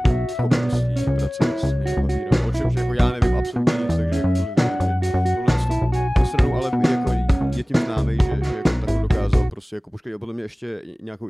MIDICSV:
0, 0, Header, 1, 5, 480
1, 0, Start_track
1, 0, Tempo, 452489
1, 50, Time_signature, 7, 2, 24, 8
1, 10078, End_track
2, 0, Start_track
2, 0, Title_t, "Flute"
2, 0, Program_c, 0, 73
2, 62, Note_on_c, 0, 78, 76
2, 98, Note_on_c, 0, 76, 83
2, 109, Note_off_c, 0, 78, 0
2, 536, Note_off_c, 0, 76, 0
2, 554, Note_on_c, 0, 74, 72
2, 1031, Note_on_c, 0, 73, 74
2, 1047, Note_off_c, 0, 74, 0
2, 2463, Note_off_c, 0, 73, 0
2, 3888, Note_on_c, 0, 74, 73
2, 4366, Note_on_c, 0, 76, 78
2, 4382, Note_off_c, 0, 74, 0
2, 4841, Note_off_c, 0, 76, 0
2, 4848, Note_on_c, 0, 78, 83
2, 5298, Note_off_c, 0, 78, 0
2, 5336, Note_on_c, 0, 78, 80
2, 5783, Note_off_c, 0, 78, 0
2, 5811, Note_on_c, 0, 81, 95
2, 6261, Note_off_c, 0, 81, 0
2, 6298, Note_on_c, 0, 80, 96
2, 6773, Note_off_c, 0, 80, 0
2, 6773, Note_on_c, 0, 80, 78
2, 6811, Note_on_c, 0, 78, 85
2, 6821, Note_off_c, 0, 80, 0
2, 7013, Note_off_c, 0, 78, 0
2, 7019, Note_on_c, 0, 78, 78
2, 7935, Note_off_c, 0, 78, 0
2, 10078, End_track
3, 0, Start_track
3, 0, Title_t, "Clean electric guitar"
3, 0, Program_c, 1, 27
3, 46, Note_on_c, 1, 66, 75
3, 335, Note_off_c, 1, 66, 0
3, 536, Note_on_c, 1, 59, 72
3, 822, Note_off_c, 1, 59, 0
3, 1017, Note_on_c, 1, 61, 65
3, 1304, Note_off_c, 1, 61, 0
3, 1490, Note_on_c, 1, 64, 66
3, 1779, Note_off_c, 1, 64, 0
3, 1969, Note_on_c, 1, 66, 79
3, 2114, Note_off_c, 1, 66, 0
3, 2217, Note_on_c, 1, 66, 67
3, 2504, Note_off_c, 1, 66, 0
3, 2698, Note_on_c, 1, 64, 74
3, 2841, Note_off_c, 1, 64, 0
3, 2939, Note_on_c, 1, 66, 68
3, 3082, Note_off_c, 1, 66, 0
3, 3173, Note_on_c, 1, 66, 61
3, 3318, Note_off_c, 1, 66, 0
3, 3415, Note_on_c, 1, 66, 84
3, 3703, Note_off_c, 1, 66, 0
3, 3897, Note_on_c, 1, 59, 72
3, 4185, Note_off_c, 1, 59, 0
3, 4369, Note_on_c, 1, 61, 70
3, 4659, Note_off_c, 1, 61, 0
3, 4846, Note_on_c, 1, 62, 66
3, 5137, Note_off_c, 1, 62, 0
3, 5326, Note_on_c, 1, 66, 74
3, 5473, Note_off_c, 1, 66, 0
3, 5572, Note_on_c, 1, 66, 70
3, 5861, Note_off_c, 1, 66, 0
3, 6049, Note_on_c, 1, 64, 74
3, 6195, Note_off_c, 1, 64, 0
3, 6283, Note_on_c, 1, 66, 75
3, 6431, Note_off_c, 1, 66, 0
3, 6531, Note_on_c, 1, 66, 60
3, 6677, Note_off_c, 1, 66, 0
3, 6768, Note_on_c, 1, 66, 77
3, 7058, Note_off_c, 1, 66, 0
3, 7249, Note_on_c, 1, 59, 66
3, 7539, Note_off_c, 1, 59, 0
3, 7729, Note_on_c, 1, 61, 71
3, 8019, Note_off_c, 1, 61, 0
3, 8210, Note_on_c, 1, 64, 63
3, 8499, Note_off_c, 1, 64, 0
3, 8686, Note_on_c, 1, 66, 77
3, 8832, Note_off_c, 1, 66, 0
3, 8929, Note_on_c, 1, 66, 63
3, 9218, Note_off_c, 1, 66, 0
3, 9413, Note_on_c, 1, 64, 69
3, 9557, Note_off_c, 1, 64, 0
3, 9653, Note_on_c, 1, 66, 60
3, 9797, Note_off_c, 1, 66, 0
3, 9900, Note_on_c, 1, 66, 62
3, 10041, Note_off_c, 1, 66, 0
3, 10078, End_track
4, 0, Start_track
4, 0, Title_t, "Analog synth bass"
4, 0, Program_c, 2, 38
4, 53, Note_on_c, 2, 35, 96
4, 267, Note_off_c, 2, 35, 0
4, 412, Note_on_c, 2, 47, 82
4, 735, Note_off_c, 2, 47, 0
4, 768, Note_on_c, 2, 35, 82
4, 1093, Note_off_c, 2, 35, 0
4, 1134, Note_on_c, 2, 37, 90
4, 1348, Note_off_c, 2, 37, 0
4, 1491, Note_on_c, 2, 47, 77
4, 1599, Note_off_c, 2, 47, 0
4, 1727, Note_on_c, 2, 37, 82
4, 2053, Note_off_c, 2, 37, 0
4, 2088, Note_on_c, 2, 37, 87
4, 2306, Note_off_c, 2, 37, 0
4, 2449, Note_on_c, 2, 35, 84
4, 2775, Note_off_c, 2, 35, 0
4, 2805, Note_on_c, 2, 35, 83
4, 3132, Note_off_c, 2, 35, 0
4, 3177, Note_on_c, 2, 35, 98
4, 3284, Note_off_c, 2, 35, 0
4, 3421, Note_on_c, 2, 35, 93
4, 3634, Note_off_c, 2, 35, 0
4, 3775, Note_on_c, 2, 47, 82
4, 4099, Note_off_c, 2, 47, 0
4, 4127, Note_on_c, 2, 40, 96
4, 4455, Note_off_c, 2, 40, 0
4, 4495, Note_on_c, 2, 42, 92
4, 4711, Note_off_c, 2, 42, 0
4, 4855, Note_on_c, 2, 47, 79
4, 4964, Note_off_c, 2, 47, 0
4, 5089, Note_on_c, 2, 42, 82
4, 5416, Note_off_c, 2, 42, 0
4, 5450, Note_on_c, 2, 42, 92
4, 5669, Note_off_c, 2, 42, 0
4, 5813, Note_on_c, 2, 35, 87
4, 6138, Note_off_c, 2, 35, 0
4, 6169, Note_on_c, 2, 35, 78
4, 6496, Note_off_c, 2, 35, 0
4, 6535, Note_on_c, 2, 35, 95
4, 6644, Note_off_c, 2, 35, 0
4, 6773, Note_on_c, 2, 35, 96
4, 6990, Note_off_c, 2, 35, 0
4, 7136, Note_on_c, 2, 47, 84
4, 7460, Note_off_c, 2, 47, 0
4, 7491, Note_on_c, 2, 35, 88
4, 7817, Note_off_c, 2, 35, 0
4, 7859, Note_on_c, 2, 37, 90
4, 8073, Note_off_c, 2, 37, 0
4, 8213, Note_on_c, 2, 47, 78
4, 8322, Note_off_c, 2, 47, 0
4, 8449, Note_on_c, 2, 37, 83
4, 8775, Note_off_c, 2, 37, 0
4, 8816, Note_on_c, 2, 37, 79
4, 9031, Note_off_c, 2, 37, 0
4, 9178, Note_on_c, 2, 35, 82
4, 9391, Note_off_c, 2, 35, 0
4, 9420, Note_on_c, 2, 32, 81
4, 9633, Note_off_c, 2, 32, 0
4, 9662, Note_on_c, 2, 33, 78
4, 9874, Note_off_c, 2, 33, 0
4, 9898, Note_on_c, 2, 35, 85
4, 10078, Note_off_c, 2, 35, 0
4, 10078, End_track
5, 0, Start_track
5, 0, Title_t, "Drums"
5, 56, Note_on_c, 9, 36, 92
5, 60, Note_on_c, 9, 42, 69
5, 162, Note_off_c, 9, 36, 0
5, 166, Note_off_c, 9, 42, 0
5, 302, Note_on_c, 9, 42, 59
5, 408, Note_off_c, 9, 42, 0
5, 545, Note_on_c, 9, 38, 100
5, 545, Note_on_c, 9, 42, 74
5, 651, Note_off_c, 9, 38, 0
5, 651, Note_off_c, 9, 42, 0
5, 780, Note_on_c, 9, 42, 49
5, 886, Note_off_c, 9, 42, 0
5, 1022, Note_on_c, 9, 42, 73
5, 1128, Note_off_c, 9, 42, 0
5, 1260, Note_on_c, 9, 42, 55
5, 1366, Note_off_c, 9, 42, 0
5, 1501, Note_on_c, 9, 38, 100
5, 1501, Note_on_c, 9, 42, 76
5, 1608, Note_off_c, 9, 38, 0
5, 1608, Note_off_c, 9, 42, 0
5, 1742, Note_on_c, 9, 42, 53
5, 1848, Note_off_c, 9, 42, 0
5, 1980, Note_on_c, 9, 42, 76
5, 2086, Note_off_c, 9, 42, 0
5, 2219, Note_on_c, 9, 42, 57
5, 2325, Note_off_c, 9, 42, 0
5, 2463, Note_on_c, 9, 38, 105
5, 2463, Note_on_c, 9, 42, 77
5, 2569, Note_off_c, 9, 38, 0
5, 2569, Note_off_c, 9, 42, 0
5, 2699, Note_on_c, 9, 42, 57
5, 2805, Note_off_c, 9, 42, 0
5, 2934, Note_on_c, 9, 42, 68
5, 3041, Note_off_c, 9, 42, 0
5, 3177, Note_on_c, 9, 36, 69
5, 3178, Note_on_c, 9, 42, 64
5, 3283, Note_off_c, 9, 36, 0
5, 3284, Note_off_c, 9, 42, 0
5, 3417, Note_on_c, 9, 36, 85
5, 3418, Note_on_c, 9, 42, 76
5, 3523, Note_off_c, 9, 36, 0
5, 3524, Note_off_c, 9, 42, 0
5, 3654, Note_on_c, 9, 42, 64
5, 3761, Note_off_c, 9, 42, 0
5, 3893, Note_on_c, 9, 38, 110
5, 3893, Note_on_c, 9, 42, 83
5, 3999, Note_off_c, 9, 38, 0
5, 3999, Note_off_c, 9, 42, 0
5, 4134, Note_on_c, 9, 42, 54
5, 4240, Note_off_c, 9, 42, 0
5, 4373, Note_on_c, 9, 42, 74
5, 4479, Note_off_c, 9, 42, 0
5, 4614, Note_on_c, 9, 42, 60
5, 4720, Note_off_c, 9, 42, 0
5, 4852, Note_on_c, 9, 38, 100
5, 4852, Note_on_c, 9, 42, 81
5, 4958, Note_off_c, 9, 38, 0
5, 4958, Note_off_c, 9, 42, 0
5, 5095, Note_on_c, 9, 42, 52
5, 5201, Note_off_c, 9, 42, 0
5, 5336, Note_on_c, 9, 42, 73
5, 5442, Note_off_c, 9, 42, 0
5, 5576, Note_on_c, 9, 42, 54
5, 5682, Note_off_c, 9, 42, 0
5, 5812, Note_on_c, 9, 38, 98
5, 5812, Note_on_c, 9, 42, 72
5, 5918, Note_off_c, 9, 38, 0
5, 5918, Note_off_c, 9, 42, 0
5, 6056, Note_on_c, 9, 42, 58
5, 6162, Note_off_c, 9, 42, 0
5, 6294, Note_on_c, 9, 42, 58
5, 6400, Note_off_c, 9, 42, 0
5, 6533, Note_on_c, 9, 42, 58
5, 6535, Note_on_c, 9, 36, 73
5, 6639, Note_off_c, 9, 42, 0
5, 6642, Note_off_c, 9, 36, 0
5, 6774, Note_on_c, 9, 42, 64
5, 6777, Note_on_c, 9, 36, 88
5, 6881, Note_off_c, 9, 42, 0
5, 6883, Note_off_c, 9, 36, 0
5, 7017, Note_on_c, 9, 42, 58
5, 7123, Note_off_c, 9, 42, 0
5, 7255, Note_on_c, 9, 38, 92
5, 7255, Note_on_c, 9, 42, 76
5, 7361, Note_off_c, 9, 38, 0
5, 7361, Note_off_c, 9, 42, 0
5, 7497, Note_on_c, 9, 42, 61
5, 7603, Note_off_c, 9, 42, 0
5, 7735, Note_on_c, 9, 42, 82
5, 7739, Note_on_c, 9, 36, 98
5, 7841, Note_off_c, 9, 42, 0
5, 7845, Note_off_c, 9, 36, 0
5, 7980, Note_on_c, 9, 42, 59
5, 8086, Note_off_c, 9, 42, 0
5, 8214, Note_on_c, 9, 38, 110
5, 8214, Note_on_c, 9, 42, 72
5, 8320, Note_off_c, 9, 38, 0
5, 8320, Note_off_c, 9, 42, 0
5, 8460, Note_on_c, 9, 42, 53
5, 8566, Note_off_c, 9, 42, 0
5, 8696, Note_on_c, 9, 42, 76
5, 8699, Note_on_c, 9, 36, 94
5, 8802, Note_off_c, 9, 42, 0
5, 8805, Note_off_c, 9, 36, 0
5, 8945, Note_on_c, 9, 38, 30
5, 8945, Note_on_c, 9, 42, 52
5, 9051, Note_off_c, 9, 38, 0
5, 9051, Note_off_c, 9, 42, 0
5, 9178, Note_on_c, 9, 38, 98
5, 9178, Note_on_c, 9, 42, 77
5, 9284, Note_off_c, 9, 38, 0
5, 9284, Note_off_c, 9, 42, 0
5, 9419, Note_on_c, 9, 42, 62
5, 9525, Note_off_c, 9, 42, 0
5, 9659, Note_on_c, 9, 36, 73
5, 9660, Note_on_c, 9, 42, 65
5, 9765, Note_off_c, 9, 36, 0
5, 9767, Note_off_c, 9, 42, 0
5, 9899, Note_on_c, 9, 36, 66
5, 9901, Note_on_c, 9, 42, 58
5, 10005, Note_off_c, 9, 36, 0
5, 10007, Note_off_c, 9, 42, 0
5, 10078, End_track
0, 0, End_of_file